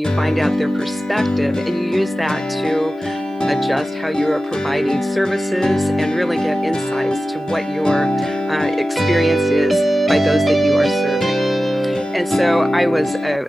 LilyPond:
<<
  \new Staff \with { instrumentName = "Electric slide guitar" } { \time 6/8 \key g \major \tempo 4. = 54 r2. | r2. | r2. | r2. |
b'4 d''8 e''8 d''8 b'8 | c''4 r2 | }
  \new Staff \with { instrumentName = "Steel-string acoustic guitar" } { \time 6/8 \key g \major <g, d g b d' b'>8 <g b d' b'>8 <g b d' b'>8 <g, d g b d' b'>8 <g b d' b'>8 <g b d' b'>8 | <c g d' e' g'>8 <d' e' g'>8 <g d' e' g'>8 <c g d' e' g'>8 <g d' e' g'>8 <d' e' g'>8 | <g, d g b d' g'>8 <g b d' g'>8 <g b d' g'>8 <g, d g b d' g'>8 <g b d' g'>8 <g b d' g'>8 | <c g d' e' g'>8 <d' e' g'>8 <g d' e' g'>8 <c g d' e' g'>8 <g d' e' g'>8 <d' e' g'>8 |
<g, d g b d' g'>4 <g b d' g'>8 <g, d g b d' g'>4 <g b d' g'>8 | <c g d' e' g'>4 <g d' e' g'>8 <c g d' e' g'>4 <d' e' g'>8 | }
>>